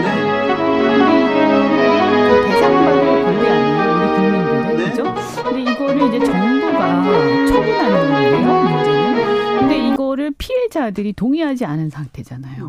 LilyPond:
<<
  \new Staff \with { instrumentName = "Violin section" } { \time 4/4 \key dis \phrygian \tempo 4 = 145 e''8 e''4 e''4 e''4 e''8 | dis''4 dis''4 cis''2 | dis''4 dis''2~ dis''8 r8 | r4 dis''4 r4 e''4 |
r4 e''4 r4 dis''4 | r4 b'4 e''4 dis''4 | }
  \new Staff \with { instrumentName = "Violin section" } { \time 4/4 \key dis \phrygian gis'4 fis'16 e'8 fis'16 gis'16 fis'16 e'8 dis'8. cis'16 | dis'16 e'8 fis'16 gis'8 b'8 ais'16 gis'16 fis'16 gis'16 fis'16 e'8 gis'16 | gis'4 g'2 r4 | fis'16 gis'8 ais'16 b'8 dis''8 cis''16 b'8 ais'16 gis'4 |
e'16 fis'8 gis'16 ais'4 b'16 ais'8 b'16 cis''8 gis'8 | e'16 fis'8 gis'16 gis'4 ais'16 gis'8. g'16 dis'8 g'16 | }
  \new Staff \with { instrumentName = "Cello section" } { \time 4/4 \key dis \phrygian b4 ais2 gis4 | b2 cis'4 cis'4 | dis'2.~ dis'8 r8 | r2 cis'4 b4 |
cis'4 cis'4 dis'4 cis'4 | b2 ais4 cis'4 | }
  \new Staff \with { instrumentName = "Viola section" } { \time 4/4 \key dis \phrygian << { gis'8 gis'4 gis'4 gis'4 gis'8 | gis'4 gis'4 gis'2 | ais'4 ais'2~ ais'8 r8 | r4 ais'4 r4 gis'4 |
r4 gis'4 r4 g'4 | r4 gis'4 e'4 g'4 | } \\ { cis'8 cis'4 cis'4 cis'4 cis'8 | b4 b4 cis'4 b4 | ais4 ais2~ ais8 r8 | r4 b4 r4 b4 |
r4 cis'4 r4 cis'4 | r4 b4 ais4 ais4 | } >> }
  \new Staff \with { instrumentName = "Double bass section" } { \clef bass \time 4/4 \key dis \phrygian gis,,4 gis,,4 gis,,4 gis,,4 | gis,,2 e,2 | dis,2.~ dis,8 r8 | b,,4 r4 e,4 r4 |
ais,,4 r4 dis,4 r4 | e,4 r4 cis,4 dis,4 | }
>>